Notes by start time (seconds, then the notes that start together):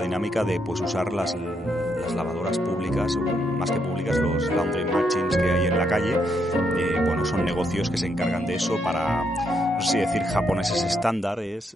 Already playing: A#2 F3 F4 C#5
0.00 C#4 F4 A#4 C#5 F5
0.21 C#4
0.42 A1 A2 D#4
0.63 A3
0.73 F#4
0.83 C4 F4 D#5 F5
1.04 D#5
1.22 C4 C5 D#5 F5
1.45 D#4 A4
1.65 A#1 A#2 C5
1.85 F3
1.97 A#4
2.05 A#3 F4 G#4 C#5 F5
2.27 C#5
2.46 A#3 F#4 A#4 C#5 F5
2.68 C#4
2.88 C#2 C#3 F4
3.08 A#3
3.20 F#4
3.28 A#3 F4 C#5 F5
3.49 C#5
3.69 A#3 A#4 C#5 F5
3.90 C#4
4.10 D#2 D#3 B4
4.30 D#4
4.41 A#4
4.50 D#4 F#4 G#4 B4 F#5
4.70 B4
4.91 D#4 F#4 B4 D#5 F#5
5.11 B3
5.32 F1 F2 C#5
5.52 C3
5.64 C5
5.72 C4 F4 A#4 C5 F5
5.93 C5
6.13 C4 F4 A4 C5 F5
6.34 C4
6.54 F#1 F#2 A#3 A#4 C#5 A#5
6.74 C#4 F#4
6.96 D#2 D#3 A#3 C#5 F#5
7.16 C#4 F#4
7.37 F1 F2 F3 A3 F4 C5 F5
7.58 C4 F4
7.79 A#1 A#2 C4
8.01 F3
8.21 A#3 C#4 C#5 F5
8.43 A#4
8.54 D#5
8.63 A#3 F4 C#5
8.84 A#3 A5
9.05 A#1 A#2 A#5
9.27 F3
9.38 G#5
9.47 C#4 C#5 F5 F#5
9.69 A#4
9.89 C#4 C#5 F5
10.10 F3
10.30 A1 A2 D#5
10.51 A3
10.62 F#5
10.72 D#4 F4 C5 D#5 F5
10.93 C5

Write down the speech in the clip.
dinámica de pues usar las, las lavadoras públicas, más que públicas, los laundry machines que hay en la calle. Eh, bueno, son negocios que se encargan de eso para, no sé si decir japoneses estándares,